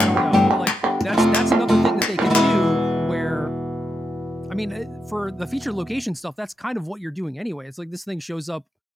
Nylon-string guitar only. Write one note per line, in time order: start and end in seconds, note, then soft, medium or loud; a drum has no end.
0.00 0.15 G2 medium
0.00 0.16 A2 loud
0.00 0.15 D3 loud
0.00 0.16 G3 medium
0.00 0.15 B3 loud
0.00 0.14 G4 loud
0.16 0.32 D3 medium
0.16 0.32 G3 medium
0.16 0.32 B3 medium
0.16 0.32 G4 medium
0.32 0.49 G2 medium
0.32 0.49 A2 loud
0.32 0.49 D3 medium
0.32 0.49 G3 loud
0.32 0.48 B3 loud
0.32 0.48 G4 loud
0.49 0.65 D3 medium
0.49 0.66 G3 medium
0.49 0.66 B3 medium
0.49 0.66 G4 medium
0.66 muted nylon-string guitar stroke medium
0.83 1.01 D3 soft
0.83 1.00 G3 soft
0.83 1.00 B3 medium
0.83 1.00 G4 medium
1.01 muted nylon-string guitar stroke medium
1.08 1.11 C3 soft
1.08 1.12 F3 medium
1.08 1.12 A3 medium
1.08 1.12 C4 medium
1.08 1.13 F4 medium
1.12 1.16 C3 medium
1.12 1.17 F3 medium
1.12 1.16 A3 medium
1.12 1.16 C4 medium
1.12 1.17 F4 medium
1.17 1.50 F2 medium
1.17 1.50 C3 medium
1.17 1.50 F3 medium
1.17 1.50 A3 medium
1.17 1.50 C4 medium
1.17 1.50 F4 loud
1.51 1.67 F3 soft
1.51 1.67 A3 medium
1.51 1.67 C4 medium
1.51 1.67 F4 medium
1.68 1.84 F2 medium
1.68 1.84 C3 medium
1.68 1.84 F3 medium
1.68 1.84 A3 loud
1.68 1.83 C4 medium
1.68 1.83 F4 loud
1.84 1.99 F3 medium
1.84 2.00 A3 medium
1.84 2.00 C4 medium
1.84 2.00 F4 medium
2.00 muted nylon-string guitar stroke medium
2.17 2.24 B2 medium
2.17 2.24 E3 medium
2.17 2.21 A3 soft
2.17 2.21 C4 medium
2.17 2.21 F4 medium
2.21 2.29 B2 medium
2.21 2.29 E3 medium
2.21 2.25 G#3 medium
2.21 2.25 B3 medium
2.21 2.25 E4 medium
2.26 2.33 B2 medium
2.26 2.34 E3 medium
2.26 2.29 G#3 medium
2.26 2.29 B3 medium
2.26 2.30 E4 medium
2.30 5.98 E2 medium
2.30 5.98 B2 medium
2.30 2.34 G#3 medium
2.30 2.34 B3 medium
2.30 2.34 E4 medium
2.35 5.99 E3 loud
2.35 5.99 G#3 loud
2.35 6.00 B3 loud
2.35 5.99 E4 loud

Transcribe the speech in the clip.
I don't know. But like that's that's another thing that they could do where I mean, uh, for the featured location stuff, that's kind of what you're doing anyway. It's like this thing shows up